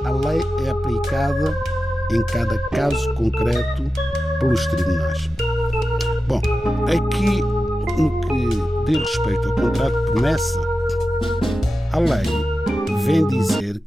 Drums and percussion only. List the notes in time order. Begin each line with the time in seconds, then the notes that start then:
0.23 ride
0.42 ride
1.04 hi-hat pedal, ride
1.46 ride
1.65 ride
2.28 hi-hat pedal, ride
2.90 ride
3.53 hi-hat pedal, ride
3.95 ride
4.15 ride
4.57 ride
4.77 hi-hat pedal
5.19 ride
5.39 ride
5.82 ride
6.02 hi-hat pedal, ride
6.44 kick, ride
7.27 hi-hat pedal, ride
7.89 ride
8.51 hi-hat pedal, ride
8.94 ride
9.13 ride
9.75 hi-hat pedal, ride
10.19 ride
10.38 ride
11.00 hi-hat pedal
11.21 snare
11.41 snare
11.62 kick, crash
12.05 snare
12.24 snare, hi-hat pedal, ride
12.67 ride
12.87 ride
13.49 snare, hi-hat pedal, ride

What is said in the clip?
a lei é aplicada em cada caso concreto pelos tribunais. Bom, aqui no que diz respeito ao contrato de promessa, a lei vem dizer